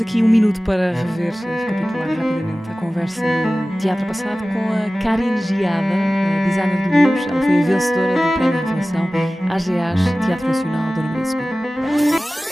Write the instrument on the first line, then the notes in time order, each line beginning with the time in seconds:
cello
Already playing: F#3
0.92 B2
1.06 A3
1.18 G3
1.32 A3
1.43 B3
1.69 G3
1.82 A3
1.94 B3
2.07 D#4
2.18 C4
2.43 A2
2.67 A3
2.81 G3
2.93 F#3
3.18 B3
3.44 A3
3.69 F#3
3.82 G3
4.08 A3
4.19 B3
4.33 A3
4.44 G3
4.70 F#3
4.94 G3
5.08 A3
5.20 B3
5.45 G3
6.92 D4
7.04 C4
7.15 B3
7.30 C4
7.42 D4
7.66 B3
8.15 E4
8.40 C4
8.53 B3
8.65 A3
8.77 G3
8.89 F#3
9.13 E3
9.39 F#3
9.53 G3
9.64 A3
9.91 F#2
10.06 B3
10.17 A3
10.31 B3
10.42 C4
10.66 A3
11.14 C4
11.39 B3
11.51 A3
11.63 B3
11.76 C4
11.87 D4
12.12 E4